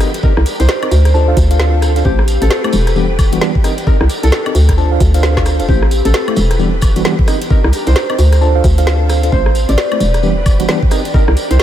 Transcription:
Already playing: G4 A4
0.00 C4 D4 D#4 G4 A#4 D#5, cross-stick, open hi-hat, tambourine
0.14 closed hi-hat, tambourine
0.23 C4 D#4 G4 A#4 D#5, kick, tambourine
0.37 C2, cross-stick
0.46 open hi-hat, tambourine
0.60 C2 C5, closed hi-hat, tambourine
0.69 snare, tambourine
0.83 C4 D#4 G4 A#4 D#5, closed hi-hat, high woodblock
0.91 D2 C4 F4 A4, open hi-hat, tambourine
1.05 cross-stick, closed hi-hat, tambourine
1.14 D4 F4 A4 C5 A5, tambourine
1.28 D4 F4 A4 C5 F5
1.37 D2, kick, open hi-hat, tambourine
1.51 D4 F4 A4 C5 F5, closed hi-hat, tambourine
1.59 snare, tambourine
1.82 cross-stick, open hi-hat, tambourine
1.96 D4 F4 A4 C5 F5, closed hi-hat, tambourine
2.05 A1 A3 C4 E4 G4 B4 C5, kick, tambourine
2.19 cross-stick
2.28 open hi-hat, tambourine
2.42 A1 A4, closed hi-hat, tambourine
2.50 snare, tambourine
2.64 A3 C4 E4 G4 C5, closed hi-hat, high woodblock
2.72 E1, open hi-hat, tambourine
2.87 cross-stick, closed hi-hat, tambourine
2.96 E3 G3 B3 D4 G4, tambourine
3.19 kick, open hi-hat, tambourine, high woodblock
3.32 E3 G3 B3 D4 F#4, closed hi-hat, tambourine
3.41 E3 G3 B3 D4 G4, snare, tambourine
3.55 kick
3.64 C4 D#4 G4 A#4 D#5, cross-stick, open hi-hat, tambourine
3.78 closed hi-hat, tambourine
3.87 C4 D#4 G4 A#4 D#5, kick, tambourine
4.01 C2, cross-stick
4.10 open hi-hat, tambourine
4.23 C2 A4, closed hi-hat, tambourine
4.32 snare, tambourine
4.46 C4 D#4 G4 A#4 D#5, closed hi-hat, high woodblock
4.55 D2 C4 F4 A4, open hi-hat, tambourine
4.69 kick, cross-stick, closed hi-hat, tambourine
4.78 D4 F4 A4 C5 A5, tambourine
4.92 D4 F4 A4 C5 F5
5.00 D2, kick, open hi-hat, tambourine
5.14 D4 F4 A4 C5 F5, closed hi-hat, tambourine
5.23 snare, tambourine
5.37 kick, snare, high woodblock
5.46 cross-stick, open hi-hat, tambourine
5.59 D1 D4 F4 A4 C5 F5, closed hi-hat, tambourine
5.68 A1 A3 E4 G4 B4, kick, tambourine
5.83 cross-stick
5.91 open hi-hat, tambourine
6.05 A1 A4, closed hi-hat, tambourine
6.14 snare, tambourine
6.28 A3 C4 E4 G4 C5, closed hi-hat, high woodblock
6.36 E1, open hi-hat, tambourine
6.51 cross-stick, closed hi-hat, tambourine
6.59 E3 G3 B3 D4 G4, tambourine
6.81 kick, open hi-hat, tambourine, high woodblock
6.96 E3 G3 B3 D4 F#4, closed hi-hat, tambourine
7.05 E3 G3 B3 D4 G4, snare, tambourine
7.19 kick
7.27 C4 D4 D#4 G4 A#4 D#5, cross-stick, open hi-hat, tambourine
7.41 closed hi-hat, tambourine
7.50 C4 D#4 G4 A#4 D#5, kick, tambourine
7.64 C2, cross-stick
7.73 open hi-hat, tambourine
7.87 C2 C5, closed hi-hat, tambourine
7.96 snare, tambourine
8.10 C4 D#4 G4 A#4 D#5, closed hi-hat, high woodblock
8.19 D2 C4 F4 A4, open hi-hat, tambourine
8.33 cross-stick, closed hi-hat, tambourine
8.41 D4 F4 A4 C5 A5, tambourine
8.55 D4 F4 A4 C5 F5
8.64 D2, kick, open hi-hat, tambourine
8.78 D4 F4 A4 C5 F5, closed hi-hat, tambourine
8.87 snare, tambourine
9.09 cross-stick, open hi-hat, tambourine
9.23 D4 F4 A4 C5 F5, closed hi-hat, tambourine
9.32 A1 A3 C4 E4 G4 B4 C5, kick, tambourine
9.46 cross-stick
9.55 open hi-hat, tambourine
9.69 A1 D5, closed hi-hat, tambourine
9.78 snare, tambourine
9.92 A3 C4 E4 G4 C5, closed hi-hat, high woodblock
10.00 E1, open hi-hat, tambourine
10.14 cross-stick, closed hi-hat, tambourine
10.23 E3 G3 B3 D4 G4, tambourine
10.46 kick, open hi-hat, tambourine, high woodblock
10.60 E3 G3 B3 D4 F#4, closed hi-hat, tambourine
10.69 E3 G3 B3 D4 G4, snare, tambourine
10.83 kick
10.91 C4 D#4 G4 A#4 D#5, cross-stick, open hi-hat, tambourine
11.05 closed hi-hat, tambourine
11.14 C4 D#4 G4 A#4 D#5, kick, tambourine
11.28 C2, cross-stick
11.37 open hi-hat, tambourine
11.50 C2 C5, closed hi-hat, tambourine
11.59 tambourine

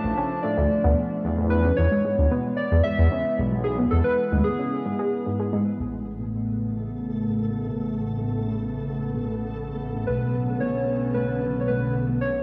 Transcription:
Already playing: F3 A3 D4 A5
0.04 A1
0.17 C#4
0.43 A3 D5
0.57 D2 A3
0.84 D2 B3
1.24 E2
1.38 A3
1.50 E3 G#3 B3 B4
1.65 C#4
1.76 E2 C#5
1.91 G#3
2.05 G#3
2.18 D2
2.31 B3
2.57 D5
2.72 E2
2.84 G#3 E5
2.98 E2
3.12 C#4
3.39 B1 G#3
3.52 G#3
3.64 G#4
3.79 B3
3.91 E2 A4
4.04 B4
4.32 D2 G#3
4.44 G#4
4.59 C#4
4.86 G#3
4.99 G#4
5.26 G#2
5.40 G#4
5.53 G#3
5.80 A1 C#3 A3 B3 A4
5.93 A3
6.20 B3
6.73 A3
7.00 C#4
7.67 B3
8.21 A3
8.48 C#4
8.74 A3
8.88 A3
9.14 B3
9.68 A3
9.95 C#4
10.07 B1 D3 C#4 B4
10.22 A3
10.35 A3
10.60 B3 C#5
11.14 A3 B4
11.42 C#4
11.60 C#5
11.67 A3 B4
11.82 A3
12.09 B3
12.21 D4 C#5

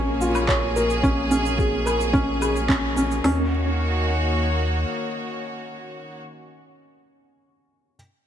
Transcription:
Already playing: A#1 A#2 A#3 C#4 G#4 A#4 C#5
0.21 F4, shaker
0.35 low woodblock, shaker
0.48 C#5, kick, clap, shaker
0.76 A#4, shaker
0.90 shaker
1.03 C#4, kick, shaker
1.31 C#4, shaker
1.46 shaker
1.59 G#4, kick, shaker
1.86 A#4, low woodblock, shaker
2.01 shaker
2.13 C#4, kick, shaker
2.41 G#4, low woodblock, shaker
2.56 shaker
2.69 C#4, kick, clap, shaker
2.97 C#4, shaker
3.11 shaker
3.24 D#2 D#3 C#4, snare, open hi-hat
3.33 A#3
3.41 F#4
3.50 C#5

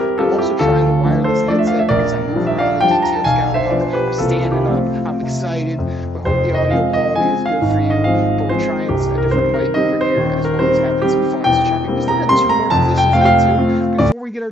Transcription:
Already playing: G3 C4 G4 A#4
0.18 G3 C4 F4 G4 A4
0.39 E4 G4
0.59 D2 F4 A4
1.05 F3 A3 D4
1.24 A4 C5
1.48 F3 A3 D4 D5
1.58 E5
1.67 F5
1.79 E5
1.89 A#1 A#4 D5
2.36 F3 G3 D4
2.47 E5
2.58 D5 F5
2.80 F3 G3 D4 G5
2.91 A5
3.02 A#5
3.13 A5
3.24 B1 F5 G#5
3.54 C5 E5
3.70 F3 B3 D4 D5
3.81 C5
3.93 G4 B4
4.18 C2 E3 A#3 C4 F4 A4
4.52 E4 G4
4.67 F3 A3 C4 F4
5.23 C3
5.79 F2
6.25 F1 F2 C5
6.54 D#5
6.71 F3 G#3 C4 F5
6.93 D#5
7.15 F3 G#3 C4 G#5
7.46 F5
7.62 G#1 G#2
7.90 D#5
8.04 F3 G#3 C4 F5
8.49 F3 G#3 C4 C5
8.89 C1 C2 G4
9.18 A#4
9.31 D#3 G3 C4 C5
9.54 A#4
9.74 D#3 G3 C4 D#5
10.01 C5
10.17 D#1 D#2
10.45 A#4
10.59 D#3 G3 C4 C5
11.02 D#3 G3 C4 G4
11.44 E1 E2 G5
11.88 G3 A#3 C4
12.08 A#5
12.29 G3 A#3 C4 C6
12.49 A#5
12.70 F1 F2 A5
12.98 G5
13.13 A3 C4 F4 F5
13.21 G5
13.25 F5
13.58 A3 C4 F4
13.98 D1 D2 D5

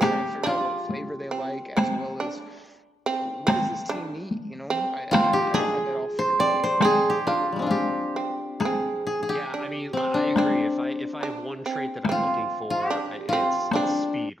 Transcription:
Already playing: C5
0.01 C4 G4, taiko rim, taiko high
0.43 D4 F4, taiko rim
0.89 taiko high
1.31 C4
1.77 C4, taiko rim, taiko high
2.20 D4
3.06 C4
3.47 C4, taiko rim, taiko high
3.89 D4, taiko rim
4.31 taiko high
4.70 C4
5.11 C4 F4, taiko rim, taiko high
5.33 G4
5.54 D4 G#4, taiko high
6.19 C5
6.40 C4 D5
6.64 C5
6.81 C4 G#4, taiko rim, taiko high
7.10 G4
7.27 D4 F4
7.52 G3 G#3
7.59 C4 D4
7.67 F4, taiko high
7.71 G4
8.16 C4
8.60 G#4, taiko rim, taiko high
8.65 C4
9.07 G#4
9.23 G#4
9.29 G4
9.54 D4
9.93 C4
10.14 D4
10.36 C4 D4, taiko rim, taiko high
11.21 D4, taiko rim
11.66 C4
12.05 taiko rim, taiko high
12.09 C4 F4
12.70 F4
12.87 D4 G4
13.29 F4
13.33 C4
13.72 C4 D4, taiko rim, taiko high

